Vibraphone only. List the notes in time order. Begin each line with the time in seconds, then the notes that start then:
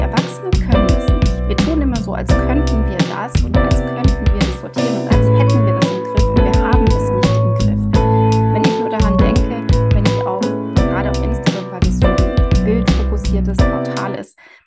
5.11 B4 B5
5.47 C#5 C#6
5.84 B4 B5
6.38 A4 A5
6.89 B4 B5
7.24 C#5 C#6
7.94 A4 A5
8.50 A4 A5
9.00 C#5 C#6
9.71 B4 B5
10.04 B4 B5